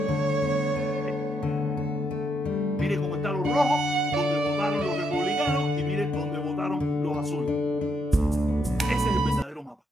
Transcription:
Already playing: steel-string acoustic guitar G3 A3 B3 A4, violin C#5
0.08 steel-string acoustic guitar D3
0.42 steel-string acoustic guitar B3
0.76 steel-string acoustic guitar A3
1.43 steel-string acoustic guitar D3
1.77 steel-string acoustic guitar A4
2.11 steel-string acoustic guitar A3
2.45 steel-string acoustic guitar G3
2.79 steel-string acoustic guitar D3
3.12 steel-string acoustic guitar F#4
3.45 steel-string acoustic guitar D4, violin F#5
4.12 steel-string acoustic guitar D3, violin D5
4.46 steel-string acoustic guitar A4
4.79 steel-string acoustic guitar D4, violin E5
5.13 steel-string acoustic guitar D4, violin F#5
5.47 steel-string acoustic guitar D3
5.80 steel-string acoustic guitar F#4
6.13 steel-string acoustic guitar D4
6.80 steel-string acoustic guitar D3
7.14 steel-string acoustic guitar A4
7.48 steel-string acoustic guitar D4
7.81 steel-string acoustic guitar D4
8.13 fretless electric bass D2, kick, shaker
8.32 shaker
8.48 steel-string acoustic guitar B3
8.65 fretless electric bass B1, shaker
8.80 steel-string acoustic guitar A3, violin B5, finger snap, shaker
8.99 shaker
9.14 fretless electric bass C#2
9.32 shaker

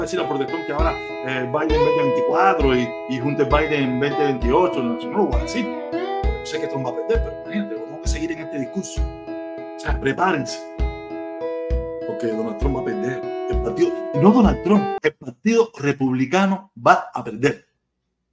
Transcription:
Already playing: steel-string acoustic guitar E2 E4
0.18 steel-string acoustic guitar G4
0.48 steel-string acoustic guitar G#4
0.79 steel-string acoustic guitar G#3 G#4, kick
1.09 steel-string acoustic guitar E4
1.69 steel-string acoustic guitar E2 B4, kick
2.01 steel-string acoustic guitar E4
2.31 steel-string acoustic guitar E4
2.59 steel-string acoustic guitar G#3 G#4, kick
3.21 steel-string acoustic guitar E4
3.50 steel-string acoustic guitar E2 G#4, kick
3.81 steel-string acoustic guitar E4
4.11 steel-string acoustic guitar G4
4.40 steel-string acoustic guitar G#3 E4, kick
4.73 steel-string acoustic guitar B3
5.02 steel-string acoustic guitar B3
5.32 steel-string acoustic guitar E2 E4, kick
5.63 steel-string acoustic guitar B3
5.79 steel-string acoustic guitar D4
5.92 steel-string acoustic guitar G4
6.23 steel-string acoustic guitar G#3 G#4, kick
6.55 steel-string acoustic guitar E4
6.85 steel-string acoustic guitar E4
7.13 steel-string acoustic guitar E2 E4, kick
7.45 steel-string acoustic guitar E4
7.76 steel-string acoustic guitar G#4
8.05 steel-string acoustic guitar G#3, kick
8.37 steel-string acoustic guitar E4
8.66 steel-string acoustic guitar G#4
8.96 steel-string acoustic guitar E2 G#4, kick
9.27 steel-string acoustic guitar E4
9.58 steel-string acoustic guitar G#4
9.87 steel-string acoustic guitar G#3, kick
10.19 steel-string acoustic guitar E4
10.48 steel-string acoustic guitar G#4
10.78 steel-string acoustic guitar E2 G#4, kick
11.10 steel-string acoustic guitar E4
11.41 steel-string acoustic guitar B4
11.70 steel-string acoustic guitar G#3, kick
12.01 steel-string acoustic guitar E4
12.32 steel-string acoustic guitar G#4
12.62 steel-string acoustic guitar E2 F#4, kick
12.92 steel-string acoustic guitar E4
13.23 steel-string acoustic guitar F#4
13.52 steel-string acoustic guitar G#3, kick
13.84 steel-string acoustic guitar E4
14.14 steel-string acoustic guitar B4
14.44 steel-string acoustic guitar A2 A4, kick
14.75 steel-string acoustic guitar G4

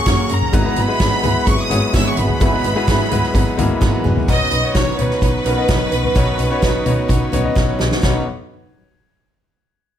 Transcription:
Already playing: string section A#3 C#5 F#5 C#6, grand piano C#4 F#4 G#4 A#4, violin section C#6
0.06 double bass F#2, steel-string acoustic guitar F#3 A#3 C#4 F#4 A#4, kick, snare, closed hi-hat
0.29 double bass F#2, steel-string acoustic guitar C#4 F#4 A#4, violin section A#5, closed hi-hat
0.42 floor tom
0.52 double bass G#1, steel-string acoustic guitar G#2 E3 F#3 B3 F#4 G#4, grand piano G#2 G#3 B3 E4 F#4 B4, string section G#4 E5 B5, kick, closed hi-hat
0.65 grand piano G#3 B3 E4 F#4 B4
0.76 double bass G#1, steel-string acoustic guitar F#3 B3 F#4 G#4, violin section B5, closed hi-hat
0.88 grand piano G#3 B3 E4 F#4 B4
1.00 double bass G#1, steel-string acoustic guitar G#2 E3 F#3 B3 F#4 G#4, kick, snare, closed hi-hat
1.23 double bass G#2, steel-string acoustic guitar F#3 B3 F#4 G#4, grand piano G#3 B3 E4 F#4 B4, closed hi-hat, floor tom
1.46 double bass G#1, steel-string acoustic guitar F#3 B3 F#4 G#4, violin section C#6, kick, closed hi-hat
1.61 violin section D#6
1.70 double bass G#1, grand piano G#3 B3 E4 F#4 C#5, closed hi-hat
1.93 double bass G#1, steel-string acoustic guitar G#2 E3 F#3 B3 F#4 G#4, violin section E6, kick, snare, closed hi-hat
2.08 violin section C#6
2.17 double bass G#1, steel-string acoustic guitar F#3 B3 F#4 G#4, violin section B5, closed hi-hat
2.29 floor tom
2.40 double bass G#1, steel-string acoustic guitar G#2 E3 F#3 B3 F#4 G#4, grand piano G#2 G#3 B3 E4 F#4 B4, kick, closed hi-hat
2.52 grand piano G#3 B3 E4 F#4 B4
2.63 double bass G#1, steel-string acoustic guitar F#3 B3 F#4 G#4, closed hi-hat
2.76 grand piano G#3 B3 E4 F#4 B4
2.87 double bass G#1, steel-string acoustic guitar G#2 E3 F#3 B3 F#4 G#4, kick, snare, closed hi-hat
3.10 double bass G#2, steel-string acoustic guitar F#3 B3 F#4 G#4, grand piano G#3 B3 E4 F#4 B4, closed hi-hat, floor tom
3.23 snare
3.34 double bass G#1, steel-string acoustic guitar F#3 B3 F#4 G#4, kick, closed hi-hat
3.57 double bass G#1, grand piano G#3 A#3 B3 E4 F#4, closed hi-hat, floor tom
3.81 double bass G#1, steel-string acoustic guitar G#2 E3 F#3 B3 F#4 G#4, kick, snare
4.04 double bass G#1, steel-string acoustic guitar F#3 B3 F#4 G#4, mid tom
4.17 floor tom
4.28 double bass B1, steel-string acoustic guitar B2 D#3 F#3 C#4 D#4 B4, grand piano B2 B3 D#4 F#4 C#5, string section B4 D#5 F#5 C#6, violin section D#5, kick, closed hi-hat
4.51 double bass B1, steel-string acoustic guitar F#3 C#4 D#4 B4, closed hi-hat
4.63 grand piano B3 D#4 F#4 C#5
4.75 double bass B1, steel-string acoustic guitar B2 D#3 F#3 C#4 D#4 B4, violin section C#5, kick, snare, closed hi-hat
4.98 double bass B2, grand piano B3 D#4 F#4 C#5, violin section B4, closed hi-hat, floor tom
5.11 snare
5.21 double bass B1, steel-string acoustic guitar F#3 C#4 D#4 B4, kick, closed hi-hat
5.44 double bass B1, steel-string acoustic guitar F#3 C#4 D#4 B4, grand piano B3 D#4 F#4 A#4, closed hi-hat
5.56 grand piano B3 D#4 F#4 D#5
5.68 double bass B1, steel-string acoustic guitar B2 D#3 F#3 C#4 D#4 B4, kick, snare, closed hi-hat
5.91 double bass B1, steel-string acoustic guitar F#3 C#4 D#4 B4, closed hi-hat
6.04 floor tom
6.15 double bass B1, steel-string acoustic guitar B2 D#3 F#3 C#4 D#4 B4, grand piano B2 B3 D#4 F#4 C#5, kick, closed hi-hat
6.38 double bass B1, steel-string acoustic guitar F#3 C#4 D#4 B4, closed hi-hat
6.50 grand piano B3 D#4 F#4 C#5
6.62 double bass B1, steel-string acoustic guitar B2 D#3 F#3 C#4 D#4 B4, kick, snare, closed hi-hat
6.85 double bass B2, grand piano B3 D#4 F#4 C#5, closed hi-hat, floor tom
7.08 double bass B1, steel-string acoustic guitar F#3 C#4 D#4 B4, kick, closed hi-hat
7.32 double bass B1, steel-string acoustic guitar F#3 C#4 D#4 B4, grand piano B3 D#4 F#4 C#5, closed hi-hat, floor tom
7.44 grand piano B3 D#4 F#4 D#5
7.55 double bass B1, steel-string acoustic guitar B2 D#3 F#3 C#4 D#4 B4, kick, snare
7.79 double bass B1, steel-string acoustic guitar F#3 C#4 D#4 B4, snare
7.92 snare
8.03 double bass B1, grand piano B1 B3 D#4 F#4 C#5, steel-string acoustic guitar B2 D#3 F#3 C#4 D#4 B4, string section D#4 B4 C#5 F#5, kick, snare

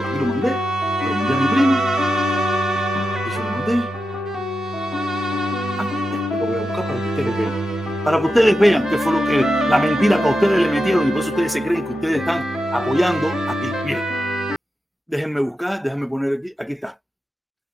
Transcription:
Already playing: cello G2, viola E4, oboe C5
0.04 grand piano G4
0.23 grand piano G4
0.42 cello G2, viola F#4, grand piano F#4
0.82 grand piano E4
1.00 grand piano D4, oboe B4
1.20 oboe D5
1.40 grand piano D4
1.58 grand piano B3, oboe E5
1.97 grand piano D4, oboe D5
2.17 grand piano D4
2.36 grand piano F#4, oboe D5
2.76 grand piano F#4
2.95 grand piano G3
3.16 oboe B4
3.35 grand piano A4, oboe D5
3.55 grand piano B4
3.94 grand piano G4
4.14 grand piano G4
4.26 viola G4
4.33 cello G2, grand piano F#4, viola F#4
4.73 grand piano E4
4.92 grand piano D4
5.32 grand piano D4
5.52 grand piano B3
5.91 grand piano D4
6.11 grand piano D4
6.29 cello G2, viola E4, grand piano E4
6.69 grand piano E4
6.88 grand piano G4
7.27 grand piano A4
7.46 grand piano B4
7.86 grand piano G4
8.04 grand piano G4
8.23 cello D2, viola D4, grand piano G4
8.63 grand piano E4
8.82 grand piano D4, oboe C5
9.03 oboe D5
9.21 grand piano D4
9.40 grand piano C4, oboe E5
9.61 oboe D5
9.78 grand piano D4
9.98 grand piano D4, oboe C5
10.18 grand piano E4
10.56 grand piano E4
10.76 grand piano F#4
11.15 grand piano G4
11.35 grand piano A4
11.75 grand piano G4
11.94 grand piano G4
12.14 cello G2, grand piano C4, viola E4, oboe G4
12.54 grand piano E4, oboe E5
12.74 grand piano F#4, oboe D5
12.95 oboe C5
13.13 grand piano E4
13.32 grand piano D4, oboe D5
13.71 grand piano E4, oboe C5
13.90 grand piano E4, oboe B4
14.10 cello G2, grand piano B3, viola G4
14.49 grand piano D4, oboe A4

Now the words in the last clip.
Aquí lo mandé, se lo mandé a mi primo, aquí se lo mandé. Aquí, ya, ya lo voy a buscar para que ustedes vean. Para que ustedes vean qué fue lo que, la mentira que a ustedes le metieron y por eso ustedes se creen que ustedes están apoyando aquí. Mira, déjenme buscar, déjenme poner aquí, aquí está.